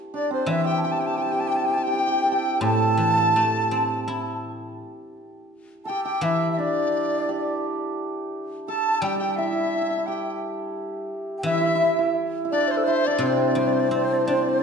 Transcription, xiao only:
0.16 0.31 D5 medium
0.33 0.52 C5 medium
0.51 0.67 E5 medium
0.68 0.77 G5 medium
0.77 0.87 A5 medium
0.85 2.65 G5 medium
2.64 4.44 A5 loud
5.85 5.90 A5 medium
5.89 6.07 G5 medium
6.07 6.25 G5 medium
6.23 6.51 E5 medium
6.52 6.62 E5 medium
6.60 7.64 D5 medium
8.69 9.06 A5 medium
9.04 9.21 G5 medium
9.21 9.40 G5 medium
9.38 10.42 E5 medium
11.38 11.46 G5 medium
11.44 12.15 E5 loud
12.52 12.69 D5 medium
12.68 12.89 C5 medium
12.87 13.07 E5 medium
13.05 13.24 D5 medium
13.23 14.63 C5 medium

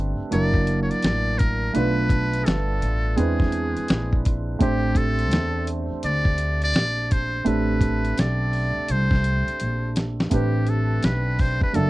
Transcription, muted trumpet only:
0.33 0.79 D5 loud
0.83 0.92 C#5 medium
0.91 1.40 D5 loud
1.39 1.76 A#4 loud
1.75 2.44 B4 loud
2.43 2.46 G#4 medium
2.43 3.18 A4 medium
3.17 4.24 G#4 medium
4.62 4.99 G4 loud
4.97 5.68 A4 loud
6.05 6.59 D5 loud
6.64 7.13 D5 loud
7.12 7.49 C5 loud
7.47 8.21 B4 medium
8.20 8.93 D5 loud
8.91 9.97 C5 medium
10.33 10.71 G4 medium
10.69 11.06 A4 medium
11.05 11.42 B4 medium
11.41 11.63 C5 medium
11.63 11.77 B4 medium
11.75 11.90 A4 loud

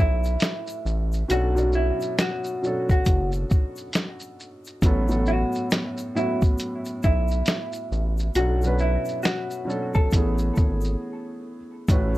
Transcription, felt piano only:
0.00 1.31 A2 medium
0.00 1.32 A3 medium
0.00 1.30 C#4 medium
0.00 1.32 F#4 medium
0.00 1.31 A4 medium
0.00 0.32 B4 medium
1.28 1.47 B2 medium
1.28 1.47 F#3 medium
1.28 1.48 C#4 medium
1.28 1.48 D4 medium
1.33 1.49 A4 medium
1.55 2.26 B2 medium
1.55 2.26 F#3 medium
1.55 2.27 C#4 medium
1.55 2.27 D4 medium
1.55 2.28 F#4 medium
2.62 3.83 B2 medium
2.62 3.83 F#3 medium
2.62 3.84 C#4 medium
2.62 3.84 D4 medium
2.67 3.85 A4 medium
4.82 5.00 A2 medium
4.82 5.01 F#3 medium
4.82 5.01 B3 medium
4.82 5.02 C#4 medium
4.87 5.02 A4 medium
5.08 5.79 A2 medium
5.08 5.79 F#3 medium
5.08 5.80 B3 medium
5.08 5.80 C#4 medium
5.12 5.81 A4 medium
6.15 7.36 A2 medium
6.15 7.36 F#3 medium
6.15 7.37 B3 medium
6.15 7.37 C#4 medium
6.19 7.38 F#4 medium
8.35 8.53 B2 medium
8.35 8.54 F#3 medium
8.35 8.54 C#4 medium
8.35 8.55 D4 medium
8.39 8.55 A4 medium
8.63 9.33 B2 medium
8.63 9.33 F#3 medium
8.63 9.34 C#4 medium
8.63 9.35 D4 medium
8.67 9.35 B4 medium
9.65 10.10 B2 medium
9.65 10.11 F#3 medium
9.65 10.12 C#4 medium
9.65 10.12 D4 medium
9.69 10.13 A4 medium
10.14 11.56 E3 medium
10.14 11.56 A3 medium
10.14 11.57 B3 medium
10.14 11.57 C#4 medium
10.18 11.58 G#4 medium
11.88 12.06 A2 medium
11.88 12.07 A3 medium
11.88 12.07 C#4 medium
11.88 12.08 F#4 medium
11.93 12.08 B4 medium

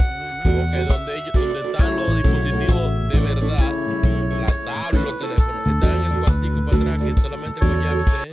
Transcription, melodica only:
0.00 0.95 F#5 loud
0.91 1.36 E5 loud
1.36 1.81 D5 medium
1.80 2.72 C#5 loud
2.70 3.16 E5 loud
3.16 3.61 D5 medium
3.61 4.49 C#5 medium
4.50 4.91 C#5 medium
4.95 5.23 B4 medium
5.22 5.37 A4 medium
5.39 6.31 A4 loud
6.29 6.74 B4 medium
6.73 8.24 A4 medium
7.61 8.24 C#5 loud

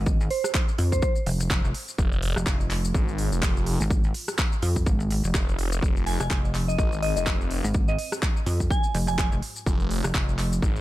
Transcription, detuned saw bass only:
1.98 2.34 F1 loud
2.94 3.30 G#1 loud
3.32 3.78 F1 medium
5.34 5.81 F1 loud
5.82 6.18 F1 loud
6.78 7.14 G#1 loud
7.16 7.62 F1 loud
9.66 10.02 F1 loud
10.62 10.80 G#1 loud

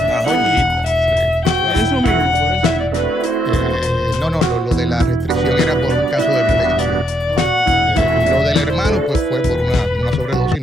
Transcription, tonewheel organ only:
0.26 0.47 G3 medium
0.26 0.47 B3 soft
0.26 0.47 D4 soft
0.26 0.48 A4 medium
2.05 2.25 A3 medium
2.05 2.26 C4 medium
2.05 2.26 E4 medium
2.05 2.26 F#4 medium
2.92 3.76 A3 medium
2.92 3.76 C4 medium
2.92 3.76 E4 medium
2.92 3.76 F#4 medium
5.29 6.12 G3 medium
5.29 6.13 B3 medium
5.29 6.13 D4 medium
5.29 6.13 F#4 medium
6.17 7.01 G3 medium
6.17 7.01 B3 medium
6.17 7.02 D4 medium
6.17 7.02 F#4 medium
7.97 8.38 A3 medium
7.97 8.38 C4 soft
7.97 8.38 E4 soft
7.97 8.39 F#4 medium
8.83 9.05 A3 medium
8.83 9.05 C4 medium
8.83 9.06 E4 medium
8.83 9.06 F#4 medium
10.03 10.30 D5 medium
10.31 10.56 A5 medium

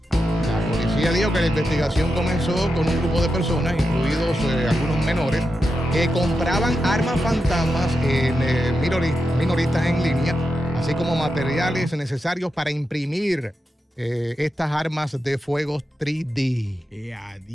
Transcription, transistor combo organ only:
0.12 1.95 A3 medium
0.12 1.94 C#4 medium
0.12 7.41 E4 medium
0.12 1.94 B4 medium
0.12 5.58 E5 medium
1.96 3.78 G#3 medium
1.96 3.78 B3 medium
1.96 5.59 B4 medium
3.79 5.60 A3 medium
3.79 5.60 C#4 medium
5.61 7.43 G#3 medium
5.61 7.43 B3 medium
5.61 7.43 B4 medium
5.61 7.43 E5 medium
7.44 11.75 G#3 medium
7.44 11.75 B3 medium
7.44 11.75 E4 medium
7.44 11.75 B4 medium
7.44 11.75 E5 medium

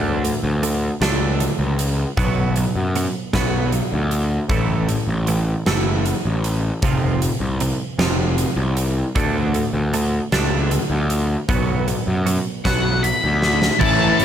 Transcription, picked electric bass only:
0.00 0.31 D2 medium
0.44 0.89 D2 medium
1.01 1.46 C#2 medium
1.59 2.04 C#2 medium
2.18 2.63 B1 medium
2.76 3.06 F#2 medium
3.34 3.79 B1 medium
3.93 4.38 D2 medium
4.49 4.95 A1 medium
5.08 5.53 A1 medium
5.67 6.12 F#1 medium
6.25 6.70 A1 medium
6.83 7.28 F1 medium
7.40 7.71 C2 medium
7.98 8.44 F1 medium
8.56 9.02 C2 medium
9.16 9.61 D2 loud
9.73 10.19 D2 medium
10.32 10.77 C#2 medium
10.90 11.35 D2 medium
11.49 11.94 B1 medium
12.07 12.37 F#2 medium
12.65 13.10 B1 medium
13.24 13.68 D2 medium
13.82 14.11 A1 medium
14.20 14.24 A1 medium

